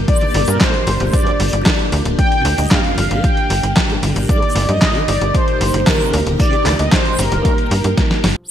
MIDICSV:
0, 0, Header, 1, 5, 480
1, 0, Start_track
1, 0, Key_signature, -2, "minor"
1, 0, Tempo, 526316
1, 75, Time_signature, 4, 2, 24, 8
1, 7629, End_track
2, 0, Start_track
2, 0, Title_t, "Analog polysynth"
2, 0, Program_c, 0, 90
2, 75, Note_on_c, 0, 74, 120
2, 435, Note_on_c, 0, 70, 91
2, 446, Note_off_c, 0, 74, 0
2, 546, Note_off_c, 0, 70, 0
2, 555, Note_on_c, 0, 72, 105
2, 1035, Note_on_c, 0, 74, 97
2, 1049, Note_off_c, 0, 72, 0
2, 1481, Note_off_c, 0, 74, 0
2, 1992, Note_on_c, 0, 79, 120
2, 2352, Note_on_c, 0, 75, 86
2, 2364, Note_off_c, 0, 79, 0
2, 2474, Note_on_c, 0, 77, 106
2, 2477, Note_off_c, 0, 75, 0
2, 2954, Note_on_c, 0, 79, 98
2, 2969, Note_off_c, 0, 77, 0
2, 3401, Note_off_c, 0, 79, 0
2, 3914, Note_on_c, 0, 74, 115
2, 4272, Note_on_c, 0, 75, 110
2, 4285, Note_off_c, 0, 74, 0
2, 4632, Note_on_c, 0, 74, 108
2, 4644, Note_off_c, 0, 75, 0
2, 4872, Note_on_c, 0, 72, 109
2, 4880, Note_off_c, 0, 74, 0
2, 5350, Note_on_c, 0, 70, 99
2, 5368, Note_off_c, 0, 72, 0
2, 5687, Note_off_c, 0, 70, 0
2, 5830, Note_on_c, 0, 74, 106
2, 6191, Note_on_c, 0, 75, 96
2, 6203, Note_off_c, 0, 74, 0
2, 6311, Note_on_c, 0, 72, 99
2, 6317, Note_off_c, 0, 75, 0
2, 6551, Note_on_c, 0, 70, 98
2, 6560, Note_off_c, 0, 72, 0
2, 7476, Note_off_c, 0, 70, 0
2, 7629, End_track
3, 0, Start_track
3, 0, Title_t, "String machine"
3, 0, Program_c, 1, 50
3, 0, Note_on_c, 1, 58, 79
3, 0, Note_on_c, 1, 67, 91
3, 73, Note_on_c, 1, 62, 72
3, 3878, Note_off_c, 1, 58, 0
3, 3878, Note_off_c, 1, 62, 0
3, 3879, Note_off_c, 1, 67, 0
3, 3913, Note_on_c, 1, 58, 79
3, 3913, Note_on_c, 1, 63, 73
3, 3913, Note_on_c, 1, 67, 91
3, 7629, Note_off_c, 1, 58, 0
3, 7629, Note_off_c, 1, 63, 0
3, 7629, Note_off_c, 1, 67, 0
3, 7629, End_track
4, 0, Start_track
4, 0, Title_t, "Analog synth bass"
4, 0, Program_c, 2, 38
4, 316, Note_on_c, 2, 31, 98
4, 412, Note_off_c, 2, 31, 0
4, 436, Note_on_c, 2, 43, 80
4, 532, Note_off_c, 2, 43, 0
4, 796, Note_on_c, 2, 31, 92
4, 892, Note_off_c, 2, 31, 0
4, 916, Note_on_c, 2, 31, 85
4, 1012, Note_off_c, 2, 31, 0
4, 1275, Note_on_c, 2, 31, 93
4, 1372, Note_off_c, 2, 31, 0
4, 1396, Note_on_c, 2, 31, 84
4, 1492, Note_off_c, 2, 31, 0
4, 1754, Note_on_c, 2, 38, 96
4, 1852, Note_off_c, 2, 38, 0
4, 1873, Note_on_c, 2, 26, 84
4, 1971, Note_off_c, 2, 26, 0
4, 2235, Note_on_c, 2, 38, 97
4, 2332, Note_off_c, 2, 38, 0
4, 2355, Note_on_c, 2, 38, 80
4, 2452, Note_off_c, 2, 38, 0
4, 2714, Note_on_c, 2, 31, 90
4, 2812, Note_off_c, 2, 31, 0
4, 2835, Note_on_c, 2, 31, 83
4, 2932, Note_off_c, 2, 31, 0
4, 3194, Note_on_c, 2, 31, 95
4, 3291, Note_off_c, 2, 31, 0
4, 3314, Note_on_c, 2, 31, 78
4, 3411, Note_off_c, 2, 31, 0
4, 3673, Note_on_c, 2, 31, 92
4, 3771, Note_off_c, 2, 31, 0
4, 3795, Note_on_c, 2, 31, 84
4, 3892, Note_off_c, 2, 31, 0
4, 4153, Note_on_c, 2, 31, 100
4, 4251, Note_off_c, 2, 31, 0
4, 4275, Note_on_c, 2, 43, 80
4, 4372, Note_off_c, 2, 43, 0
4, 4635, Note_on_c, 2, 31, 96
4, 4732, Note_off_c, 2, 31, 0
4, 4755, Note_on_c, 2, 31, 87
4, 4852, Note_off_c, 2, 31, 0
4, 5114, Note_on_c, 2, 31, 95
4, 5212, Note_off_c, 2, 31, 0
4, 5234, Note_on_c, 2, 31, 84
4, 5332, Note_off_c, 2, 31, 0
4, 5595, Note_on_c, 2, 38, 95
4, 5692, Note_off_c, 2, 38, 0
4, 5714, Note_on_c, 2, 26, 81
4, 5812, Note_off_c, 2, 26, 0
4, 6073, Note_on_c, 2, 38, 95
4, 6171, Note_off_c, 2, 38, 0
4, 6196, Note_on_c, 2, 38, 82
4, 6292, Note_off_c, 2, 38, 0
4, 6555, Note_on_c, 2, 31, 90
4, 6652, Note_off_c, 2, 31, 0
4, 6674, Note_on_c, 2, 31, 84
4, 6772, Note_off_c, 2, 31, 0
4, 7035, Note_on_c, 2, 43, 95
4, 7132, Note_off_c, 2, 43, 0
4, 7155, Note_on_c, 2, 43, 85
4, 7252, Note_off_c, 2, 43, 0
4, 7518, Note_on_c, 2, 31, 92
4, 7613, Note_off_c, 2, 31, 0
4, 7629, End_track
5, 0, Start_track
5, 0, Title_t, "Drums"
5, 74, Note_on_c, 9, 36, 127
5, 74, Note_on_c, 9, 42, 49
5, 165, Note_off_c, 9, 36, 0
5, 165, Note_off_c, 9, 42, 0
5, 194, Note_on_c, 9, 42, 24
5, 285, Note_off_c, 9, 42, 0
5, 314, Note_on_c, 9, 46, 108
5, 405, Note_off_c, 9, 46, 0
5, 435, Note_on_c, 9, 42, 51
5, 526, Note_off_c, 9, 42, 0
5, 554, Note_on_c, 9, 36, 109
5, 554, Note_on_c, 9, 38, 127
5, 554, Note_on_c, 9, 39, 94
5, 554, Note_on_c, 9, 42, 52
5, 645, Note_off_c, 9, 36, 0
5, 645, Note_off_c, 9, 38, 0
5, 645, Note_off_c, 9, 39, 0
5, 645, Note_off_c, 9, 42, 0
5, 675, Note_on_c, 9, 42, 25
5, 766, Note_off_c, 9, 42, 0
5, 794, Note_on_c, 9, 46, 93
5, 885, Note_off_c, 9, 46, 0
5, 914, Note_on_c, 9, 42, 50
5, 1005, Note_off_c, 9, 42, 0
5, 1034, Note_on_c, 9, 36, 114
5, 1035, Note_on_c, 9, 42, 52
5, 1125, Note_off_c, 9, 36, 0
5, 1127, Note_off_c, 9, 42, 0
5, 1155, Note_on_c, 9, 42, 26
5, 1246, Note_off_c, 9, 42, 0
5, 1275, Note_on_c, 9, 46, 109
5, 1366, Note_off_c, 9, 46, 0
5, 1395, Note_on_c, 9, 42, 52
5, 1486, Note_off_c, 9, 42, 0
5, 1514, Note_on_c, 9, 36, 101
5, 1514, Note_on_c, 9, 38, 124
5, 1514, Note_on_c, 9, 39, 89
5, 1514, Note_on_c, 9, 42, 51
5, 1605, Note_off_c, 9, 36, 0
5, 1605, Note_off_c, 9, 38, 0
5, 1605, Note_off_c, 9, 39, 0
5, 1605, Note_off_c, 9, 42, 0
5, 1635, Note_on_c, 9, 42, 26
5, 1726, Note_off_c, 9, 42, 0
5, 1754, Note_on_c, 9, 46, 91
5, 1845, Note_off_c, 9, 46, 0
5, 1874, Note_on_c, 9, 42, 52
5, 1965, Note_off_c, 9, 42, 0
5, 1994, Note_on_c, 9, 36, 118
5, 1994, Note_on_c, 9, 42, 51
5, 2085, Note_off_c, 9, 36, 0
5, 2085, Note_off_c, 9, 42, 0
5, 2114, Note_on_c, 9, 42, 25
5, 2205, Note_off_c, 9, 42, 0
5, 2234, Note_on_c, 9, 46, 116
5, 2325, Note_off_c, 9, 46, 0
5, 2354, Note_on_c, 9, 42, 51
5, 2446, Note_off_c, 9, 42, 0
5, 2474, Note_on_c, 9, 36, 105
5, 2474, Note_on_c, 9, 38, 117
5, 2474, Note_on_c, 9, 39, 86
5, 2474, Note_on_c, 9, 42, 55
5, 2565, Note_off_c, 9, 36, 0
5, 2565, Note_off_c, 9, 38, 0
5, 2565, Note_off_c, 9, 39, 0
5, 2565, Note_off_c, 9, 42, 0
5, 2595, Note_on_c, 9, 42, 25
5, 2686, Note_off_c, 9, 42, 0
5, 2715, Note_on_c, 9, 46, 98
5, 2807, Note_off_c, 9, 46, 0
5, 2835, Note_on_c, 9, 42, 54
5, 2926, Note_off_c, 9, 42, 0
5, 2954, Note_on_c, 9, 36, 113
5, 2955, Note_on_c, 9, 42, 55
5, 3045, Note_off_c, 9, 36, 0
5, 3046, Note_off_c, 9, 42, 0
5, 3075, Note_on_c, 9, 42, 26
5, 3166, Note_off_c, 9, 42, 0
5, 3193, Note_on_c, 9, 46, 113
5, 3285, Note_off_c, 9, 46, 0
5, 3314, Note_on_c, 9, 42, 52
5, 3405, Note_off_c, 9, 42, 0
5, 3434, Note_on_c, 9, 36, 99
5, 3435, Note_on_c, 9, 38, 123
5, 3435, Note_on_c, 9, 39, 89
5, 3435, Note_on_c, 9, 42, 54
5, 3525, Note_off_c, 9, 36, 0
5, 3526, Note_off_c, 9, 38, 0
5, 3526, Note_off_c, 9, 39, 0
5, 3526, Note_off_c, 9, 42, 0
5, 3555, Note_on_c, 9, 42, 27
5, 3646, Note_off_c, 9, 42, 0
5, 3674, Note_on_c, 9, 46, 97
5, 3765, Note_off_c, 9, 46, 0
5, 3795, Note_on_c, 9, 42, 51
5, 3886, Note_off_c, 9, 42, 0
5, 3914, Note_on_c, 9, 36, 117
5, 3915, Note_on_c, 9, 42, 55
5, 4005, Note_off_c, 9, 36, 0
5, 4006, Note_off_c, 9, 42, 0
5, 4036, Note_on_c, 9, 42, 26
5, 4127, Note_off_c, 9, 42, 0
5, 4155, Note_on_c, 9, 46, 118
5, 4246, Note_off_c, 9, 46, 0
5, 4275, Note_on_c, 9, 42, 54
5, 4366, Note_off_c, 9, 42, 0
5, 4394, Note_on_c, 9, 36, 100
5, 4395, Note_on_c, 9, 38, 118
5, 4395, Note_on_c, 9, 39, 92
5, 4395, Note_on_c, 9, 42, 58
5, 4485, Note_off_c, 9, 36, 0
5, 4486, Note_off_c, 9, 38, 0
5, 4486, Note_off_c, 9, 39, 0
5, 4486, Note_off_c, 9, 42, 0
5, 4515, Note_on_c, 9, 42, 27
5, 4606, Note_off_c, 9, 42, 0
5, 4635, Note_on_c, 9, 46, 101
5, 4726, Note_off_c, 9, 46, 0
5, 4755, Note_on_c, 9, 42, 54
5, 4847, Note_off_c, 9, 42, 0
5, 4874, Note_on_c, 9, 36, 110
5, 4875, Note_on_c, 9, 42, 56
5, 4965, Note_off_c, 9, 36, 0
5, 4966, Note_off_c, 9, 42, 0
5, 4995, Note_on_c, 9, 42, 26
5, 5086, Note_off_c, 9, 42, 0
5, 5115, Note_on_c, 9, 46, 114
5, 5206, Note_off_c, 9, 46, 0
5, 5236, Note_on_c, 9, 42, 53
5, 5327, Note_off_c, 9, 42, 0
5, 5354, Note_on_c, 9, 36, 95
5, 5355, Note_on_c, 9, 38, 118
5, 5355, Note_on_c, 9, 39, 93
5, 5355, Note_on_c, 9, 42, 57
5, 5445, Note_off_c, 9, 36, 0
5, 5446, Note_off_c, 9, 38, 0
5, 5446, Note_off_c, 9, 39, 0
5, 5446, Note_off_c, 9, 42, 0
5, 5475, Note_on_c, 9, 42, 27
5, 5566, Note_off_c, 9, 42, 0
5, 5595, Note_on_c, 9, 46, 99
5, 5686, Note_off_c, 9, 46, 0
5, 5715, Note_on_c, 9, 42, 59
5, 5806, Note_off_c, 9, 42, 0
5, 5834, Note_on_c, 9, 36, 123
5, 5836, Note_on_c, 9, 42, 57
5, 5925, Note_off_c, 9, 36, 0
5, 5927, Note_off_c, 9, 42, 0
5, 5955, Note_on_c, 9, 42, 26
5, 6046, Note_off_c, 9, 42, 0
5, 6075, Note_on_c, 9, 39, 74
5, 6075, Note_on_c, 9, 46, 119
5, 6166, Note_off_c, 9, 39, 0
5, 6166, Note_off_c, 9, 46, 0
5, 6195, Note_on_c, 9, 42, 55
5, 6286, Note_off_c, 9, 42, 0
5, 6314, Note_on_c, 9, 36, 109
5, 6315, Note_on_c, 9, 38, 122
5, 6315, Note_on_c, 9, 39, 95
5, 6315, Note_on_c, 9, 42, 56
5, 6405, Note_off_c, 9, 36, 0
5, 6406, Note_off_c, 9, 38, 0
5, 6406, Note_off_c, 9, 39, 0
5, 6406, Note_off_c, 9, 42, 0
5, 6435, Note_on_c, 9, 42, 27
5, 6526, Note_off_c, 9, 42, 0
5, 6554, Note_on_c, 9, 46, 100
5, 6645, Note_off_c, 9, 46, 0
5, 6674, Note_on_c, 9, 42, 54
5, 6765, Note_off_c, 9, 42, 0
5, 6793, Note_on_c, 9, 36, 109
5, 6794, Note_on_c, 9, 42, 56
5, 6885, Note_off_c, 9, 36, 0
5, 6885, Note_off_c, 9, 42, 0
5, 6914, Note_on_c, 9, 42, 28
5, 7005, Note_off_c, 9, 42, 0
5, 7034, Note_on_c, 9, 46, 110
5, 7125, Note_off_c, 9, 46, 0
5, 7153, Note_on_c, 9, 42, 54
5, 7244, Note_off_c, 9, 42, 0
5, 7274, Note_on_c, 9, 36, 101
5, 7274, Note_on_c, 9, 38, 66
5, 7274, Note_on_c, 9, 42, 56
5, 7365, Note_off_c, 9, 36, 0
5, 7365, Note_off_c, 9, 38, 0
5, 7365, Note_off_c, 9, 42, 0
5, 7395, Note_on_c, 9, 38, 62
5, 7395, Note_on_c, 9, 42, 29
5, 7486, Note_off_c, 9, 38, 0
5, 7486, Note_off_c, 9, 42, 0
5, 7514, Note_on_c, 9, 38, 86
5, 7514, Note_on_c, 9, 46, 97
5, 7605, Note_off_c, 9, 38, 0
5, 7605, Note_off_c, 9, 46, 0
5, 7629, End_track
0, 0, End_of_file